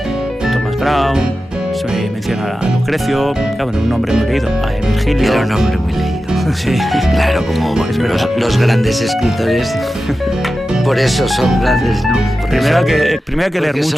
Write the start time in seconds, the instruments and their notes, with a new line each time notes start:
0.04 upright bass A1, steel-string acoustic guitar C#3 E3 A3 C#4 F#4, electric slide guitar C#5
0.30 electric slide guitar B4
0.40 upright bass B1, steel-string acoustic guitar C#3 E3 A3 C#4 F#4, electric slide guitar A4
0.66 electric slide guitar G#4
0.78 upright bass C#2, steel-string acoustic guitar C#3 E3 A3 C#4 F#4, electric slide guitar F#4
1.04 electric slide guitar A4
1.14 upright bass F#2, steel-string acoustic guitar C#3 E3 A3 C#4 F#4
1.51 upright bass E2, steel-string acoustic guitar E3 F#3 B3 E4 G#4
1.55 electric slide guitar C#5
1.87 upright bass G#2, steel-string acoustic guitar E3 F#3 B3 E4 G#4, electric slide guitar B4
2.24 upright bass C#3, steel-string acoustic guitar E3 F#3 B3 E4 G#4
2.61 upright bass B2, steel-string acoustic guitar E3 F#3 B3 E4 G#4
2.86 muted upright bass stroke
2.98 upright bass A2, steel-string acoustic guitar C#3 E3 A3 C#4 G#4, electric slide guitar F#5
3.35 upright bass G#2, steel-string acoustic guitar C#3 E3 A3 C#4 G#4, electric slide guitar E5
3.60 muted upright bass stroke
3.73 upright bass E2, steel-string acoustic guitar C#3 E3 A3 C#4 G#4
4.09 upright bass C#2, steel-string acoustic guitar C#3 E3 A3 C#4 G#4, electric slide guitar D5
4.33 electric slide guitar C5
4.45 upright bass F#1, steel-string acoustic guitar C#3 E3 A3 C#4 F#4, electric slide guitar C#5
4.70 electric slide guitar B4
4.82 upright bass G#1, steel-string acoustic guitar C#3 E3 A3 C#4 F#4, electric slide guitar G#4
5.07 electric slide guitar B4
5.18 upright bass A1, steel-string acoustic guitar C#3 E3 A3 C#4 F#4, electric slide guitar A4
5.55 upright bass C#2, steel-string acoustic guitar C#3 E3 A3 C#4 F#4
5.92 upright bass D2, steel-string acoustic guitar D3 F#3 A3 E4 F#4
6.17 muted upright bass stroke
6.28 upright bass E2, steel-string acoustic guitar D3 F#3 A3 E4 F#4
6.66 upright bass F#2, steel-string acoustic guitar D3 F#3 A3 E4 F#4
6.80 electric slide guitar G#5
6.91 electric slide guitar F#5
7.02 upright bass D2, steel-string acoustic guitar D3 F#3 A3 E4 F#4, electric slide guitar E5
7.27 electric slide guitar C#5
7.38 upright bass E2, steel-string acoustic guitar E3 G#3 B3 E4 G#4, electric slide guitar B4
7.64 electric slide guitar E4
7.76 upright bass F#2, steel-string acoustic guitar E3 G#3 B3 E4 G#4, electric slide guitar G#4
8.00 electric slide guitar B4
8.12 upright bass G#2, steel-string acoustic guitar E3 G#3 B3 E4 G#4, electric slide guitar C#5
8.37 electric slide guitar E4
8.48 upright bass B2, steel-string acoustic guitar E3 G#3 B3 E4 G#4, electric slide guitar G#4
8.74 electric slide guitar B4
8.85 upright bass A2, steel-string acoustic guitar C#3 E3 A3 C#4 A4, electric slide guitar C#5
9.09 electric slide guitar F#5
9.21 upright bass F#2, steel-string acoustic guitar C#3 E3 A3 C#4 A4, electric slide guitar F5
9.47 electric slide guitar D#5
9.57 upright bass E2, steel-string acoustic guitar C#3 E3 A3 C#4 A4, electric slide guitar E5
9.82 electric slide guitar C#5
9.94 upright bass C#2, steel-string acoustic guitar C#3 E3 A3 C#4 A4
10.20 electric slide guitar C#5
10.32 upright bass D2, steel-string acoustic guitar D3 F#3 B3 F#4 A4, electric slide guitar B4
10.57 electric slide guitar C#5
10.68 upright bass B1, steel-string acoustic guitar D3 F#3 B3 F#4 A4, electric slide guitar D5
10.93 electric slide guitar E5
11.05 upright bass G#1, steel-string acoustic guitar D3 F#3 B3 F#4 A4, electric slide guitar F#5
11.30 electric slide guitar G#5
11.41 upright bass F#1, steel-string acoustic guitar D3 F#3 B3 F#4 A4, electric slide guitar G5
11.66 electric slide guitar A5
11.77 upright bass E1, steel-string acoustic guitar E3 G#3 B3 E4 G#4, electric slide guitar G#5
12.04 electric slide guitar A5
12.14 upright bass G#1, steel-string acoustic guitar E3 G#3 B3 E4 G#4, electric slide guitar F#5
12.39 electric slide guitar F5
12.51 upright bass B1, steel-string acoustic guitar E3 G#3 B3 E4 G#4, electric slide guitar E5
12.75 electric slide guitar C#5
12.88 upright bass D2, steel-string acoustic guitar E3 G#3 B3 E4 G#4, electric slide guitar D5
13.13 electric slide guitar C#5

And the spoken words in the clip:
eh, Thomas Brown, se menciona a Lucrecio, claro, un nombre muy leído, a Virgilio. Era un hombre muy leído. Sí. claro, como los, los grandes escritores. Por eso son grandes, ¿no? Porque Primero son- que- primero hay que leer mucho.